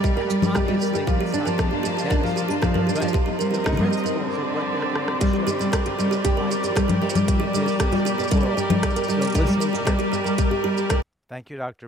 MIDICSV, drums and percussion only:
0, 0, Header, 1, 2, 480
1, 0, Start_track
1, 0, Key_signature, -2, "minor"
1, 0, Tempo, 517241
1, 996, Time_signature, 4, 2, 24, 8
1, 10234, End_track
2, 0, Start_track
2, 0, Title_t, "Drums"
2, 37, Note_on_c, 9, 36, 101
2, 44, Note_on_c, 9, 82, 28
2, 130, Note_off_c, 9, 36, 0
2, 136, Note_off_c, 9, 82, 0
2, 281, Note_on_c, 9, 82, 74
2, 374, Note_off_c, 9, 82, 0
2, 393, Note_on_c, 9, 64, 77
2, 401, Note_on_c, 9, 82, 38
2, 486, Note_off_c, 9, 64, 0
2, 494, Note_off_c, 9, 82, 0
2, 511, Note_on_c, 9, 37, 90
2, 517, Note_on_c, 9, 36, 89
2, 519, Note_on_c, 9, 82, 32
2, 604, Note_off_c, 9, 37, 0
2, 610, Note_off_c, 9, 36, 0
2, 612, Note_off_c, 9, 82, 0
2, 759, Note_on_c, 9, 82, 70
2, 852, Note_off_c, 9, 82, 0
2, 883, Note_on_c, 9, 82, 41
2, 976, Note_off_c, 9, 82, 0
2, 996, Note_on_c, 9, 36, 91
2, 1003, Note_on_c, 9, 82, 31
2, 1089, Note_off_c, 9, 36, 0
2, 1096, Note_off_c, 9, 82, 0
2, 1242, Note_on_c, 9, 82, 71
2, 1335, Note_off_c, 9, 82, 0
2, 1362, Note_on_c, 9, 82, 41
2, 1455, Note_off_c, 9, 82, 0
2, 1476, Note_on_c, 9, 36, 98
2, 1476, Note_on_c, 9, 37, 93
2, 1483, Note_on_c, 9, 82, 30
2, 1569, Note_off_c, 9, 36, 0
2, 1569, Note_off_c, 9, 37, 0
2, 1576, Note_off_c, 9, 82, 0
2, 1719, Note_on_c, 9, 82, 68
2, 1812, Note_off_c, 9, 82, 0
2, 1842, Note_on_c, 9, 82, 37
2, 1935, Note_off_c, 9, 82, 0
2, 1956, Note_on_c, 9, 36, 96
2, 1963, Note_on_c, 9, 82, 29
2, 2049, Note_off_c, 9, 36, 0
2, 2056, Note_off_c, 9, 82, 0
2, 2203, Note_on_c, 9, 82, 73
2, 2295, Note_off_c, 9, 82, 0
2, 2324, Note_on_c, 9, 82, 41
2, 2417, Note_off_c, 9, 82, 0
2, 2436, Note_on_c, 9, 36, 94
2, 2436, Note_on_c, 9, 37, 93
2, 2443, Note_on_c, 9, 82, 30
2, 2529, Note_off_c, 9, 36, 0
2, 2529, Note_off_c, 9, 37, 0
2, 2536, Note_off_c, 9, 82, 0
2, 2556, Note_on_c, 9, 64, 74
2, 2649, Note_off_c, 9, 64, 0
2, 2682, Note_on_c, 9, 82, 68
2, 2742, Note_off_c, 9, 82, 0
2, 2742, Note_on_c, 9, 82, 54
2, 2801, Note_off_c, 9, 82, 0
2, 2801, Note_on_c, 9, 82, 44
2, 2860, Note_off_c, 9, 82, 0
2, 2860, Note_on_c, 9, 82, 35
2, 2917, Note_on_c, 9, 36, 101
2, 2919, Note_off_c, 9, 82, 0
2, 2919, Note_on_c, 9, 82, 29
2, 3009, Note_off_c, 9, 36, 0
2, 3012, Note_off_c, 9, 82, 0
2, 3161, Note_on_c, 9, 82, 72
2, 3253, Note_off_c, 9, 82, 0
2, 3284, Note_on_c, 9, 82, 41
2, 3377, Note_off_c, 9, 82, 0
2, 3397, Note_on_c, 9, 36, 94
2, 3398, Note_on_c, 9, 37, 103
2, 3405, Note_on_c, 9, 82, 31
2, 3490, Note_off_c, 9, 36, 0
2, 3491, Note_off_c, 9, 37, 0
2, 3498, Note_off_c, 9, 82, 0
2, 3518, Note_on_c, 9, 64, 59
2, 3610, Note_off_c, 9, 64, 0
2, 3645, Note_on_c, 9, 82, 65
2, 3738, Note_off_c, 9, 82, 0
2, 3766, Note_on_c, 9, 82, 37
2, 3859, Note_off_c, 9, 82, 0
2, 4476, Note_on_c, 9, 37, 47
2, 4569, Note_off_c, 9, 37, 0
2, 4598, Note_on_c, 9, 37, 66
2, 4691, Note_off_c, 9, 37, 0
2, 4714, Note_on_c, 9, 37, 72
2, 4807, Note_off_c, 9, 37, 0
2, 4836, Note_on_c, 9, 42, 64
2, 4837, Note_on_c, 9, 36, 107
2, 4844, Note_on_c, 9, 82, 32
2, 4929, Note_off_c, 9, 42, 0
2, 4930, Note_off_c, 9, 36, 0
2, 4936, Note_off_c, 9, 82, 0
2, 5083, Note_on_c, 9, 82, 83
2, 5176, Note_off_c, 9, 82, 0
2, 5203, Note_on_c, 9, 82, 43
2, 5296, Note_off_c, 9, 82, 0
2, 5317, Note_on_c, 9, 36, 103
2, 5319, Note_on_c, 9, 37, 106
2, 5319, Note_on_c, 9, 42, 71
2, 5326, Note_on_c, 9, 82, 34
2, 5410, Note_off_c, 9, 36, 0
2, 5412, Note_off_c, 9, 37, 0
2, 5412, Note_off_c, 9, 42, 0
2, 5419, Note_off_c, 9, 82, 0
2, 5437, Note_on_c, 9, 42, 31
2, 5530, Note_off_c, 9, 42, 0
2, 5567, Note_on_c, 9, 82, 73
2, 5660, Note_off_c, 9, 82, 0
2, 5683, Note_on_c, 9, 82, 39
2, 5776, Note_off_c, 9, 82, 0
2, 5796, Note_on_c, 9, 42, 70
2, 5797, Note_on_c, 9, 36, 108
2, 5804, Note_on_c, 9, 82, 31
2, 5889, Note_off_c, 9, 42, 0
2, 5890, Note_off_c, 9, 36, 0
2, 5896, Note_off_c, 9, 82, 0
2, 6045, Note_on_c, 9, 82, 72
2, 6138, Note_off_c, 9, 82, 0
2, 6160, Note_on_c, 9, 42, 32
2, 6168, Note_on_c, 9, 82, 41
2, 6253, Note_off_c, 9, 42, 0
2, 6260, Note_off_c, 9, 82, 0
2, 6277, Note_on_c, 9, 36, 102
2, 6281, Note_on_c, 9, 37, 106
2, 6281, Note_on_c, 9, 42, 68
2, 6288, Note_on_c, 9, 82, 32
2, 6370, Note_off_c, 9, 36, 0
2, 6373, Note_off_c, 9, 37, 0
2, 6373, Note_off_c, 9, 42, 0
2, 6381, Note_off_c, 9, 82, 0
2, 6398, Note_on_c, 9, 42, 44
2, 6398, Note_on_c, 9, 64, 74
2, 6491, Note_off_c, 9, 42, 0
2, 6491, Note_off_c, 9, 64, 0
2, 6585, Note_on_c, 9, 82, 68
2, 6639, Note_on_c, 9, 42, 43
2, 6639, Note_on_c, 9, 64, 59
2, 6647, Note_off_c, 9, 82, 0
2, 6647, Note_on_c, 9, 82, 39
2, 6732, Note_off_c, 9, 42, 0
2, 6732, Note_off_c, 9, 64, 0
2, 6739, Note_off_c, 9, 82, 0
2, 6758, Note_on_c, 9, 36, 113
2, 6759, Note_on_c, 9, 42, 66
2, 6766, Note_on_c, 9, 82, 32
2, 6850, Note_off_c, 9, 36, 0
2, 6852, Note_off_c, 9, 42, 0
2, 6859, Note_off_c, 9, 82, 0
2, 7004, Note_on_c, 9, 82, 87
2, 7097, Note_off_c, 9, 82, 0
2, 7125, Note_on_c, 9, 82, 49
2, 7218, Note_off_c, 9, 82, 0
2, 7237, Note_on_c, 9, 37, 108
2, 7237, Note_on_c, 9, 42, 69
2, 7238, Note_on_c, 9, 36, 112
2, 7244, Note_on_c, 9, 82, 34
2, 7330, Note_off_c, 9, 37, 0
2, 7330, Note_off_c, 9, 42, 0
2, 7331, Note_off_c, 9, 36, 0
2, 7337, Note_off_c, 9, 82, 0
2, 7355, Note_on_c, 9, 42, 31
2, 7355, Note_on_c, 9, 64, 57
2, 7448, Note_off_c, 9, 42, 0
2, 7448, Note_off_c, 9, 64, 0
2, 7483, Note_on_c, 9, 82, 77
2, 7576, Note_off_c, 9, 82, 0
2, 7605, Note_on_c, 9, 82, 40
2, 7640, Note_off_c, 9, 82, 0
2, 7640, Note_on_c, 9, 82, 32
2, 7681, Note_off_c, 9, 82, 0
2, 7681, Note_on_c, 9, 82, 27
2, 7715, Note_on_c, 9, 42, 63
2, 7718, Note_on_c, 9, 36, 112
2, 7722, Note_off_c, 9, 82, 0
2, 7722, Note_on_c, 9, 82, 31
2, 7761, Note_off_c, 9, 82, 0
2, 7761, Note_on_c, 9, 82, 19
2, 7800, Note_off_c, 9, 82, 0
2, 7800, Note_on_c, 9, 82, 16
2, 7807, Note_off_c, 9, 42, 0
2, 7811, Note_off_c, 9, 36, 0
2, 7893, Note_off_c, 9, 82, 0
2, 7964, Note_on_c, 9, 82, 81
2, 8056, Note_off_c, 9, 82, 0
2, 8075, Note_on_c, 9, 42, 29
2, 8075, Note_on_c, 9, 64, 80
2, 8167, Note_off_c, 9, 42, 0
2, 8167, Note_off_c, 9, 64, 0
2, 8195, Note_on_c, 9, 37, 105
2, 8195, Note_on_c, 9, 42, 64
2, 8198, Note_on_c, 9, 36, 94
2, 8202, Note_on_c, 9, 82, 15
2, 8262, Note_off_c, 9, 82, 0
2, 8262, Note_on_c, 9, 82, 21
2, 8288, Note_off_c, 9, 37, 0
2, 8288, Note_off_c, 9, 42, 0
2, 8290, Note_off_c, 9, 36, 0
2, 8318, Note_on_c, 9, 42, 44
2, 8325, Note_off_c, 9, 82, 0
2, 8325, Note_on_c, 9, 82, 23
2, 8386, Note_off_c, 9, 82, 0
2, 8386, Note_on_c, 9, 82, 26
2, 8411, Note_off_c, 9, 42, 0
2, 8442, Note_off_c, 9, 82, 0
2, 8442, Note_on_c, 9, 82, 79
2, 8534, Note_off_c, 9, 82, 0
2, 8556, Note_on_c, 9, 42, 43
2, 8563, Note_on_c, 9, 82, 48
2, 8581, Note_off_c, 9, 42, 0
2, 8581, Note_on_c, 9, 42, 34
2, 8606, Note_off_c, 9, 42, 0
2, 8606, Note_on_c, 9, 42, 29
2, 8630, Note_off_c, 9, 42, 0
2, 8630, Note_on_c, 9, 42, 24
2, 8653, Note_off_c, 9, 42, 0
2, 8653, Note_on_c, 9, 42, 20
2, 8656, Note_off_c, 9, 82, 0
2, 8677, Note_on_c, 9, 36, 105
2, 8678, Note_off_c, 9, 42, 0
2, 8678, Note_on_c, 9, 42, 67
2, 8685, Note_on_c, 9, 82, 36
2, 8770, Note_off_c, 9, 36, 0
2, 8771, Note_off_c, 9, 42, 0
2, 8778, Note_off_c, 9, 82, 0
2, 8923, Note_on_c, 9, 82, 83
2, 9015, Note_off_c, 9, 82, 0
2, 9047, Note_on_c, 9, 82, 48
2, 9140, Note_off_c, 9, 82, 0
2, 9158, Note_on_c, 9, 36, 115
2, 9160, Note_on_c, 9, 37, 106
2, 9160, Note_on_c, 9, 42, 62
2, 9168, Note_on_c, 9, 82, 35
2, 9250, Note_off_c, 9, 36, 0
2, 9253, Note_off_c, 9, 37, 0
2, 9253, Note_off_c, 9, 42, 0
2, 9261, Note_off_c, 9, 82, 0
2, 9277, Note_on_c, 9, 42, 30
2, 9370, Note_off_c, 9, 42, 0
2, 9404, Note_on_c, 9, 82, 74
2, 9497, Note_off_c, 9, 82, 0
2, 9525, Note_on_c, 9, 82, 40
2, 9618, Note_off_c, 9, 82, 0
2, 9635, Note_on_c, 9, 42, 61
2, 9638, Note_on_c, 9, 36, 112
2, 9642, Note_on_c, 9, 82, 35
2, 9728, Note_off_c, 9, 42, 0
2, 9731, Note_off_c, 9, 36, 0
2, 9735, Note_off_c, 9, 82, 0
2, 10001, Note_on_c, 9, 82, 49
2, 10094, Note_off_c, 9, 82, 0
2, 10116, Note_on_c, 9, 37, 98
2, 10116, Note_on_c, 9, 42, 64
2, 10118, Note_on_c, 9, 36, 111
2, 10123, Note_on_c, 9, 82, 33
2, 10208, Note_off_c, 9, 37, 0
2, 10208, Note_off_c, 9, 42, 0
2, 10211, Note_off_c, 9, 36, 0
2, 10216, Note_off_c, 9, 82, 0
2, 10234, End_track
0, 0, End_of_file